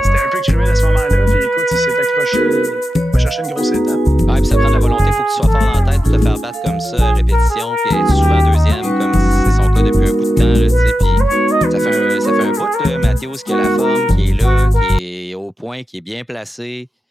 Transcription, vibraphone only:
2.32 2.56 B3 medium
2.32 2.57 D#4 medium
2.32 2.57 F#4 medium
2.32 2.57 G#4 medium
2.32 2.58 A#4 loud
2.96 3.12 C#5 medium
3.14 3.26 D#5 medium
3.26 3.43 F5 medium
3.44 3.73 F#5 medium
3.56 4.44 B3 medium
3.56 4.44 D#4 medium
3.56 4.45 F#4 medium
3.56 4.45 G#4 medium
3.56 4.46 B4 loud
3.75 3.87 A#5 medium
3.88 4.05 G#5 medium
4.06 4.47 A#5 medium
4.49 4.88 B3 medium
4.49 4.88 D#4 medium
4.49 4.88 F#4 medium
4.49 4.89 G#4 medium
4.49 4.89 A#4 medium
6.03 6.27 C#4 medium
6.03 6.28 D#4 medium
6.03 6.28 F4 medium
6.03 6.28 G#4 medium
6.03 6.29 A4 medium
6.35 6.53 G#5 medium
6.54 6.83 A4 medium
6.54 6.83 F5 medium
6.84 7.14 F4 soft
6.84 7.14 C#5 medium
7.89 8.35 G3 medium
7.89 7.97 B3 soft
7.89 8.35 D#4 medium
7.89 8.36 F#4 medium
7.89 8.36 B4 medium
7.96 8.38 C#4 medium
8.82 9.44 G3 medium
8.82 9.45 C#4 medium
8.82 9.45 D#4 medium
8.82 9.45 F#4 medium
8.82 9.46 B4 medium
9.74 10.35 G#3 medium
9.74 10.36 B3 medium
9.74 10.37 D#4 medium
9.74 10.37 F#4 medium
9.74 10.38 A#4 medium
10.37 10.60 G#3 medium
10.37 10.61 B3 medium
10.37 10.61 D#4 medium
10.37 10.61 F#4 medium
10.37 10.62 A#4 medium
11.29 12.18 G#3 medium
11.29 12.18 B3 medium
11.29 12.18 D#4 medium
11.29 12.19 F#4 medium
11.29 12.19 B4 medium
12.22 12.46 G#3 medium
12.22 12.46 B3 medium
12.22 12.47 D#4 medium
12.22 12.47 F#4 medium
12.22 12.47 A#4 medium
13.46 13.92 G#3 medium
13.46 13.92 B3 medium
13.46 13.92 D#4 medium
13.46 13.93 F#4 medium
13.46 13.93 A#4 medium

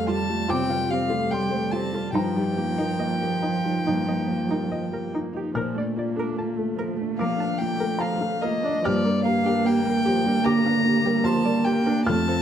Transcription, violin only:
0.10 0.52 A5 medium
0.50 0.92 G5 loud
0.91 1.33 F5 medium
1.31 1.73 G5 medium
1.71 2.14 A5 medium
2.15 5.10 G5 medium
7.19 7.60 F5 medium
7.58 8.02 G5 medium
8.01 8.43 F5 medium
8.42 8.86 D#5 medium
8.84 9.24 D5 medium
9.25 9.68 F5 medium
9.66 10.46 G5 medium
10.44 11.26 A#5 loud
11.24 11.67 A5 loud
11.65 12.05 G5 medium
12.06 12.41 A5 loud

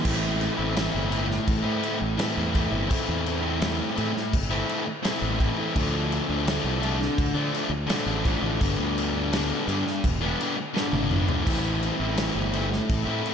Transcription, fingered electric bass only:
0.05 0.48 A1 loud
0.59 0.87 A1 medium
0.95 1.37 G1 medium
1.48 1.62 A1 medium
1.65 1.80 A2 loud
2.02 2.16 A1 medium
2.37 2.66 E2 medium
2.72 2.87 G1 loud
3.08 3.80 E2 loud
3.98 4.12 A2 medium
4.33 4.62 G1 medium
5.22 5.51 A1 medium
5.76 6.19 D2 loud
6.29 6.58 D2 medium
6.64 7.07 C2 medium
7.19 7.33 D2 medium
7.34 7.49 D3 loud
7.70 7.85 D2 loud
8.06 8.35 A1 medium
8.42 8.57 A1 medium
8.61 8.76 G1 loud
8.79 9.51 D2 medium
9.68 9.82 G2 medium
10.04 10.32 E1 medium
10.93 11.22 G#1 medium
11.46 11.89 A1 loud
12.00 12.29 A1 medium
12.35 12.78 G1 medium
12.90 13.04 A1 medium
13.07 13.21 A2 loud

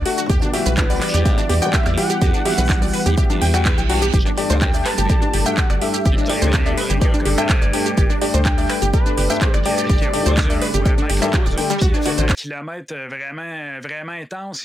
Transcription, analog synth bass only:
0.30 0.40 E2 loud
0.66 0.99 B1 loud
1.14 1.24 E2 medium
1.50 1.60 E2 medium
1.86 1.96 E2 medium
2.22 2.32 E2 loud
2.58 2.91 B1 loud
3.06 3.16 E2 medium
3.42 3.75 E2 medium
3.78 4.11 B1 medium
4.14 4.24 G1 loud
4.50 4.83 D2 loud
4.98 5.08 G1 medium
5.34 5.44 G1 medium
5.70 5.80 G1 medium
6.06 6.16 G1 loud
6.42 6.75 D2 loud
6.90 7.00 G1 medium
7.25 7.36 G1 medium
7.62 7.72 G1 medium
7.98 8.08 G1 loud
8.34 8.67 D2 loud
8.82 8.92 G1 medium
9.18 9.28 G1 medium
9.54 9.64 G1 medium
9.90 10.00 G1 loud
10.26 10.59 D2 loud
10.74 10.84 G1 medium
11.10 11.20 G1 medium
11.46 11.56 D1 medium
11.82 11.92 D2 loud
12.18 12.35 A1 loud

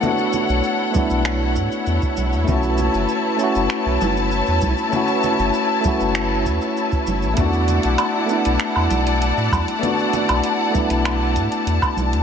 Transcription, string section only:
0.00 12.23 E4 medium
0.00 2.44 A4 medium
0.00 7.34 C#5 medium
0.00 2.44 F#5 medium
2.49 7.35 B4 medium
2.49 7.34 A5 medium
7.38 12.23 D5 medium
7.38 12.23 F#5 medium
7.38 12.23 A5 medium

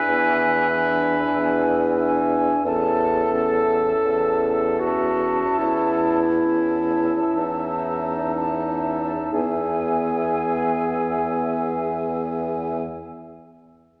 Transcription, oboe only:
0.00 0.68 E5 soft
0.70 1.96 E5 soft
2.00 2.64 E5 soft
2.66 3.32 E5 soft
3.34 4.77 E5 soft
4.80 6.26 E5 soft
6.43 8.31 E5 soft
8.35 9.32 E5 soft
9.34 12.83 E5 soft

